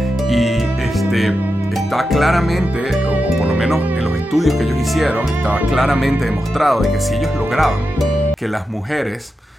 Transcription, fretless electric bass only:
0.00 0.39 C2 medium
0.56 0.87 C2 medium
0.95 1.87 G2 medium
2.12 2.73 C2 medium
2.90 3.21 C2 medium
3.29 4.21 E2 medium
4.45 5.07 D2 medium
5.24 5.55 D2 medium
5.63 6.55 A1 loud
6.80 7.42 G1 medium
7.59 7.90 G1 medium
7.98 8.34 D2 medium

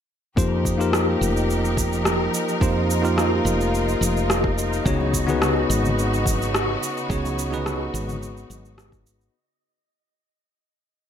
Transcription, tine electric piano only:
0.36 0.76 A#3 medium
0.36 0.76 D#4 medium
0.36 0.76 F4 medium
0.36 0.76 G4 medium
0.36 0.76 C5 medium
0.78 2.57 A#3 medium
0.78 2.58 D#4 medium
0.78 2.58 F4 medium
0.78 2.58 G4 medium
0.78 2.59 A#4 loud
2.60 3.00 A#3 medium
2.60 3.00 D#4 medium
2.60 3.00 F4 medium
2.60 3.01 G4 medium
2.60 3.01 C5 medium
3.02 4.81 A#3 medium
3.02 4.82 D#4 medium
3.02 4.82 F4 medium
3.02 4.83 G4 medium
3.02 4.83 A#4 loud
4.85 5.24 B3 medium
4.85 5.25 D#4 medium
4.85 5.25 F#4 medium
4.85 5.25 G#4 medium
4.85 5.25 C#5 medium
5.27 7.06 B3 loud
5.27 7.06 D#4 medium
5.27 7.07 F#4 medium
5.27 7.07 G#4 medium
5.27 7.08 B4 loud
7.09 7.49 B3 medium
7.09 7.49 D#4 medium
7.09 7.49 F#4 medium
7.09 7.49 G#4 medium
7.09 7.49 C#5 medium
7.50 9.30 B3 loud
7.50 9.30 D#4 medium
7.50 9.31 F#4 medium
7.50 9.31 G#4 medium
7.50 9.32 B4 loud

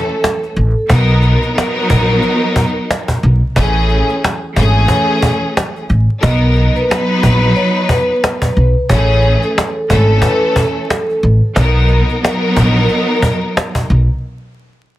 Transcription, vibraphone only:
0.00 0.85 A4 medium
6.23 6.72 D#5 loud
6.76 7.52 B4 medium
7.56 7.86 C#5 medium
7.89 8.85 B4 medium
8.89 9.39 C#5 loud
9.42 10.18 A4 medium
10.22 10.52 B4 medium
10.56 11.52 A4 medium

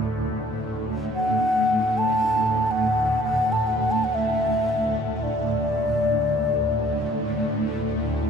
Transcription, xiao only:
1.15 1.99 F#5 medium
1.98 2.66 A5 medium
2.66 2.73 A5 medium
2.72 3.23 F#5 medium
3.24 3.54 F#5 medium
3.52 3.69 A5 medium
3.67 3.79 F#5 medium
3.80 3.93 F#5 medium
3.91 4.06 A5 medium
4.04 4.16 F#5 medium
4.15 5.16 E5 medium
5.16 5.25 E5 soft
5.23 7.29 D5 medium

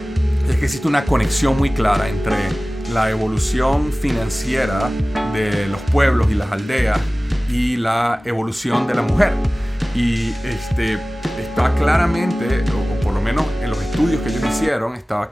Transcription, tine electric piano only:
2.30 2.48 A3 medium
2.30 2.48 C#4 medium
2.30 2.49 F#4 medium
2.30 2.49 G#4 loud
5.15 5.34 A3 loud
5.15 5.34 D4 medium
5.15 5.34 F#4 medium
5.15 5.35 A4 loud
8.72 9.44 A3 medium
8.72 9.44 C#4 medium
8.72 9.45 F#4 medium
8.72 9.45 G#4 loud
11.57 14.40 A3 medium
11.57 14.40 C#4 medium
11.57 14.41 F#4 medium
11.57 14.41 G#4 loud
14.43 14.69 A3 medium
14.43 14.69 D4 medium
14.43 14.69 F#4 medium
14.43 14.69 A4 loud

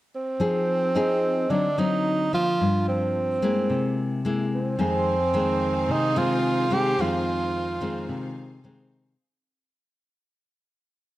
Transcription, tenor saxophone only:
0.15 1.52 C4 medium
1.51 1.79 D4 medium
1.78 2.32 D#4 medium
2.34 2.84 F4 loud
2.88 4.21 C4 medium
4.54 5.93 C4 medium
5.91 6.19 D#4 medium
6.18 6.75 F4 loud
6.74 7.02 G4 medium
7.01 8.64 F4 loud

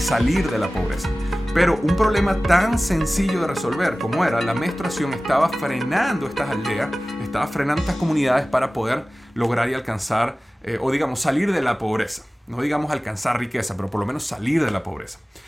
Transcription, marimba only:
0.00 0.32 F#3 medium
0.00 0.32 B3 medium
0.00 0.32 D#4 medium
0.00 0.32 A#4 loud
0.35 0.56 F#3 medium
0.35 0.56 B3 medium
0.35 0.56 D#4 medium
0.35 0.56 A#4 medium
0.76 0.98 G#3 medium
0.76 0.98 C#4 medium
0.76 0.98 F#4 medium
0.76 0.98 A#4 medium
1.04 1.26 G#3 medium
1.04 1.26 C#4 medium
1.04 1.26 F#4 medium
1.04 1.26 A#4 loud
1.48 1.68 G#3 medium
1.48 1.68 C#4 medium
1.48 1.68 F#4 medium
1.48 1.68 A#4 medium
1.88 2.10 G#3 medium
1.88 2.10 C#4 medium
1.88 2.10 F#4 medium
1.88 2.10 A#4 medium
2.16 2.56 G#3 medium
2.16 2.56 C#4 medium
2.16 2.56 F#4 medium
2.16 2.56 A#4 loud
2.60 2.80 G#3 medium
2.60 2.80 C#4 medium
2.60 2.80 F#4 medium
2.60 2.80 A#4 medium
3.00 3.22 F#3 medium
3.00 3.22 C#4 medium
3.00 3.22 D#4 medium
3.00 3.22 A#4 medium
3.28 3.50 F#3 medium
3.28 3.50 C#4 medium
3.28 3.50 D#4 medium
3.28 3.50 A#4 medium
3.72 3.92 F#3 medium
3.72 3.92 C#4 medium
3.72 3.92 D#4 medium
3.72 3.93 A#4 medium
4.13 4.34 F#3 medium
4.13 4.34 C#4 medium
4.13 4.34 D#4 medium
4.13 4.35 A#4 medium
4.41 4.80 F#3 medium
4.41 4.81 C#4 medium
4.41 4.81 D#4 medium
4.41 4.81 A#4 loud
4.84 5.04 F#3 medium
4.84 5.05 C#4 medium
4.84 5.05 D#4 medium
4.84 5.05 A#4 medium
5.25 5.46 G#3 medium
5.25 5.46 C#4 medium
5.25 5.47 E4 medium
5.25 5.47 B4 medium
5.52 5.74 G#3 medium
5.52 5.74 C#4 medium
5.52 5.75 E4 medium
5.52 5.75 B4 loud
5.96 6.16 G#3 medium
5.96 6.16 C#4 medium
5.96 6.17 E4 medium
5.96 6.17 B4 medium
6.36 6.58 G#3 medium
6.36 6.58 C#4 medium
6.36 6.59 E4 medium
6.36 6.59 B4 medium
6.64 7.05 G#3 medium
6.64 7.05 C#4 medium
6.64 7.05 E4 medium
6.64 7.05 B4 loud
7.08 7.21 G#3 medium
7.08 7.21 C#4 medium
7.08 7.21 E4 medium
7.08 7.21 B4 medium
7.77 11.47 G#3 medium
7.77 11.47 C#4 medium
7.77 11.48 E4 medium
7.77 11.48 B4 medium

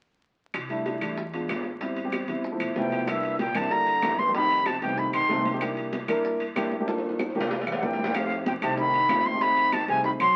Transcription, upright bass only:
0.54 0.98 C2 medium
1.02 1.46 E2 medium
1.49 2.23 A1 medium
2.28 2.58 G1 medium
2.60 2.75 B1 medium
2.75 3.49 C2 medium
3.55 3.99 G2 medium
4.03 4.76 F2 medium
4.82 5.11 C2 medium
5.29 6.03 C2 medium
6.08 6.52 G2 medium
6.55 7.29 G2 medium
7.35 7.64 C2 medium
7.67 7.81 E2 medium
7.83 8.56 F2 medium
8.62 9.06 C2 medium
9.09 9.83 F#1 medium
9.88 10.18 C2 medium
10.20 10.35 B1 medium

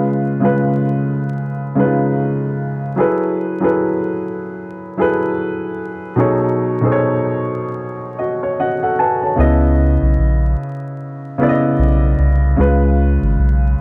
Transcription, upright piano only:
0.00 0.24 C#3 medium
0.00 0.24 G#3 medium
0.00 0.25 F4 medium
0.00 0.26 B4 medium
0.40 1.44 C#3 medium
0.40 1.45 G#3 medium
0.40 1.46 F4 medium
0.45 1.47 B4 medium
1.75 2.69 C#3 medium
1.75 2.70 G#3 medium
1.75 1.86 D#4 medium
1.80 2.71 B4 medium
1.85 2.74 F4 medium
2.96 3.43 F#3 medium
2.96 3.44 E4 medium
2.96 3.44 G#4 medium
2.96 3.45 A4 medium
3.00 3.45 B4 medium
3.60 4.64 F#3 medium
3.60 4.65 E4 medium
3.60 4.65 G#4 medium
3.60 4.66 A4 medium
3.64 4.66 B4 medium
4.97 5.90 F#3 medium
4.97 5.91 E4 medium
4.97 5.91 G#4 medium
4.97 5.92 A4 medium
5.01 5.92 B4 loud
6.16 6.63 B2 medium
6.16 6.64 F#3 medium
6.16 6.64 D#4 medium
6.16 6.65 G#4 medium
6.16 6.65 A4 medium
6.20 6.65 C#5 medium
6.81 7.85 B2 medium
6.81 7.85 F#3 medium
6.81 7.85 D#4 medium
6.81 7.86 G#4 medium
6.81 7.86 A4 medium
6.85 6.89 C5 medium
6.92 7.90 C#5 medium
8.19 8.41 F#4 soft
8.19 8.56 D#5 medium
8.43 8.58 C#5 medium
8.60 8.82 F#4 medium
8.60 8.81 D#5 medium
8.60 8.81 F#5 medium
8.83 8.98 A4 medium
8.83 8.98 F#5 medium
8.99 9.21 B4 medium
8.99 9.21 G#5 medium
8.99 9.21 A5 medium
9.23 9.61 C#5 soft
9.23 9.60 A5 medium
9.36 10.58 C#3 medium
9.36 10.59 B3 medium
9.36 10.60 E4 medium
9.40 10.60 D#5 loud
11.38 12.31 C#3 medium
11.38 12.31 B3 medium
11.38 12.32 E4 medium
11.43 11.48 D5 medium
11.49 12.36 D#5 loud
12.56 13.78 C#3 medium
12.56 13.79 G#3 medium
12.56 13.80 F4 medium
12.61 13.80 B4 medium

